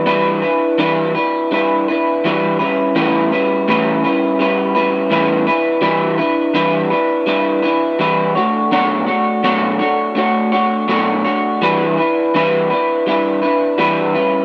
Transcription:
X:1
M:4/4
L:1/8
Q:1/4=83
K:Edor
V:1 name="Clean electric guitar"
[E,G,DEB] [DEB] [E,G,DEB] [DEB] [G,DEB] [DEB] [E,G,DEB] [G,CEB] | [A,,E,G,CEB] [G,CEB] [A,,E,G,CEB] [G,CEB] [G,CEB] [G,CEB] [A,,E,G,CEB] [DEB] | [E,G,DEB] [DEB] [E,G,DEB] [DEB] [G,DEB] [DEB] [E,G,DEB] [A,DFc] | [B,,F,A,DFc] [A,DFc] [B,,F,A,DFc] [A,DFc] [A,DFc] [A,DFc] [B,,F,A,DFc] [A,DFc] |
[E,G,DEB] [DEB] [E,G,DEB] [DEB] [G,DEB] [DEB] [E,G,DEB] [G,CEB] |]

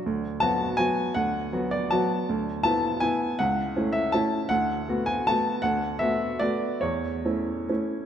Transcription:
X:1
M:3/4
L:1/8
Q:1/4=160
K:Bdor
V:1 name="Upright piano"
z2 a2 g2 | f3 d a2 | z2 a2 g2 | f3 e a2 |
f3 g a2 | f2 e2 d2 | c6 |]
V:2 name="Upright piano"
D,,2 [F,B,F]2 [F,B,F]2 | D,,2 [F,B,F]2 [F,B,F]2 | D,,2 [B,E]2 [B,E]2 | C,,2 [A,CE]2 [A,CE]2 |
D,,2 [A,B,F]2 [A,B,F]2 | D,,2 [A,B,F]2 [A,B,F]2 | E,,2 [A,CE]2 [A,CE]2 |]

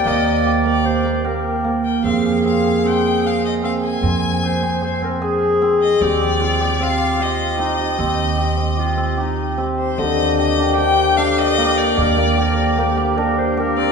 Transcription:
X:1
M:5/4
L:1/8
Q:1/4=151
K:Eb
V:1 name="Violin"
e2 z d2 z4 g | f2 f2 g2 f e f a- | a4- a z4 e | d4 f2 e4- |
e8 z c | e2 e2 g2 f e2 d- | d4- d z4 d |]
V:2 name="Clarinet"
d4 c2 B3 z | A8- A2- | A z c2 c B A4 | G2 F6 E2 |
G3 z F2 E2 G2 | G8- G2 | B2 B2 G2 B c B2 |]
V:3 name="Hammered dulcimer"
B,2 G B, G B, G2 B,2 | C A C A C2 A2 C A | C2 A C A C A2 C2 | C G C G C2 G2 C G |
C2 G C G C G2 C2 | D,2 G D G2 D G B,2 | G B, G2 B, G D2 G C |]
V:4 name="Harmonium"
z8 z2 | z8 z2 | z8 z2 | z8 z2 |
z8 z2 | [D,B,G]8- [D,B,G]2- | [D,B,G]8- [D,B,G]2 |]
V:5 name="Upright bass" clef=bass
E,,8- E,,2 | F,,8- F,,2 | F,,8- F,,2 | E,,8- E,,2 |
E,,8- E,,2 | E,,8- E,,2 | E,,8- E,,2 |]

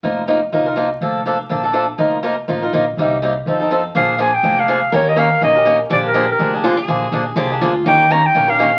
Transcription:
X:1
M:4/4
L:1/8
Q:"Swing" 1/4=246
K:Fmix
V:1 name="Clarinet"
z8 | z8 | z8 | z8 |
[K:Bbmix] f2 a g2 f3 | _d e f2 e3 z | d B2 B2 z3 | z8 |
g2 b g2 f3 |]
V:2 name="Steel-string acoustic guitar"
z8 | z8 | z8 | z8 |
[K:Bbmix] A8 | B8 | G6 F A- | A4 G2 F2 |
E8 |]
V:3 name="Steel-string acoustic guitar"
[F,B,EFB] z [F,B,EFB] z [F,B,EFB] [EFB] [F,B,EFB] z | [F,B,DA] z [F,B,DA] z [F,B,DA] [B,DA] [F,B,DA] z | [F,B,EFB] z [F,B,EFB] z [F,B,EFB] [EFB] [F,B,EFB] z | [C,G,B,EG] z [C,G,B,EG] z [F,CEA] [CEA] [F,CEA] z |
[K:Bbmix] [D,F,B,DA] z [D,F,B,DA] z [D,F,B,DA] [B,DA] [D,F,B,DA] z | [E,B,_DGB] z [E,B,DGB] z [E,B,DGB] [DGB] [E,B,DGB] z | [D,F,B,DA] z [D,F,B,DA] z [D,F,B,DA] [B,DA] [D,F,B,DA] z | [D,F,B,DA] z [D,F,B,DA] z [D,F,B,DA] [B,DA] [D,F,B,DA] z |
[E,B,_DGB] z [E,B,DGB] z [E,B,DGB] [DGB] [E,B,DGB] z |]
V:4 name="Upright bass" clef=bass
F,,,4 C,,4 | F,,,4 B,,,4 | F,,,4 A,,,2 B,,,2 | C,,4 F,,4 |
[K:Bbmix] B,,,4 F,,,4 | E,,4 B,,,4 | B,,,4 F,,,4 | B,,,2 B,,,2 C,,2 D,,2 |
E,,4 B,,,4 |]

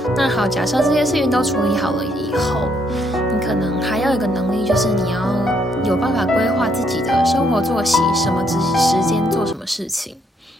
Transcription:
X:1
M:3/4
L:1/8
Q:1/4=75
K:Bm
V:1 name="Grand piano"
B2 d2 c2 | B2 F2 z2 | d2 f2 e2 | g2 b2 g2 |]
V:2 name="Grand piano" clef=bass
(3B,,, F, D (3F, F,, F, (3D F, F | (3D,, F, B, (3F, D, F, (3B, F, F | (3B,,, F, B, (3F, F,, F, (3B, F, F | (3E,, E, B, (3E, B,, E, (3B, E, G |]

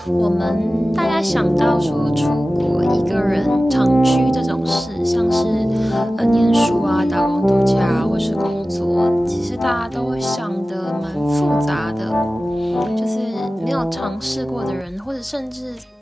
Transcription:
X:1
M:2/4
L:1/16
Q:"Swing" 1/4=97
K:F
V:1 name="Accordion"
z2 [F,A,C]2 z2 [F,A,C]2 | z2 [F,A,D]2 z2 [F,A,D]2 | z2 [D,G,=B,]2 z2 [D,G,B,]2 | z2 [E,G,C]2 z2 [E,G,C]2 |
z2 [F,A,C]2 z2 [F,A,C]2 | z2 [F,B,D]2 z2 [F,B,D]2 | z2 [E,G,C]2 z2 [E,G,C]2 | z2 [F,A,C]2 z2 [F,A,C]2 |
z2 [F,A,C]2 z2 [F,A,C]2 | z2 [F,A,D]2 z2 [F,A,D]2 | z2 [D,G,=B,]2 z2 [D,G,B,]2 | z2 [E,G,C]2 z2 [E,G,C]2 |]
V:2 name="Euphonium" clef=bass
F,3 A,3 G,2 | F,4 D,4 | F,4 G,2 D2 | C6 z2 |
F,3 A,3 G, A, | B,3 F D2 D2 | G,3 B, A,2 G,2 | F,6 z2 |
C,3 F,3 E,2 | D,4 A,,4 | F,3 A,3 G,2 | E,2 z2 C,4 |]
V:3 name="Tuba" clef=bass
F,,4 E,,4 | D,,4 A,,,4 | G,,,4 =B,,,4 | C,,4 E,,4 |
F,,4 C,,4 | B,,,4 F,,4 | C,,4 E,,4 | F,,4 G,,2 F,,2 |
z8 | z8 | z8 | z8 |]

